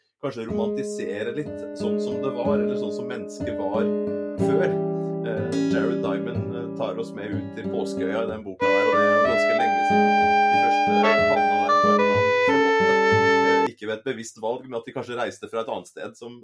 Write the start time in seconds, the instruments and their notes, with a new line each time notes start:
0.49 steel-string acoustic guitar E2 G#3
1.45 steel-string acoustic guitar E2 D4
1.80 steel-string acoustic guitar G#3
2.11 steel-string acoustic guitar D4
2.44 steel-string acoustic guitar E2 G#3
3.40 steel-string acoustic guitar E2 D4
3.74 steel-string acoustic guitar G#3
4.07 steel-string acoustic guitar D4
4.38 steel-string acoustic guitar A2 E3 G3 C#4 G4
5.36 steel-string acoustic guitar A2 B3
5.52 steel-string acoustic guitar C#4
5.70 steel-string acoustic guitar G3
6.04 steel-string acoustic guitar C#4
6.35 steel-string acoustic guitar A2 G3
7.32 steel-string acoustic guitar A2 C#4
7.64 steel-string acoustic guitar G3
7.97 steel-string acoustic guitar C#4
8.29 steel-string acoustic guitar E2
8.61 steel-string acoustic guitar D4, harmonica B4
8.93 steel-string acoustic guitar G#3, harmonica D5
9.25 steel-string acoustic guitar E2 D4, harmonica E5
9.59 harmonica G5
9.90 steel-string acoustic guitar G#3
10.21 steel-string acoustic guitar E2
10.54 steel-string acoustic guitar D4
10.87 steel-string acoustic guitar G#3
11.03 harmonica A4 C#5 E5
11.18 steel-string acoustic guitar E2 D4
11.36 harmonica G5
11.69 harmonica D5
11.83 steel-string acoustic guitar G#3
11.99 harmonica B4
12.14 steel-string acoustic guitar A2
12.47 steel-string acoustic guitar C#4, harmonica A4
12.80 steel-string acoustic guitar G3
13.11 steel-string acoustic guitar A2 C#4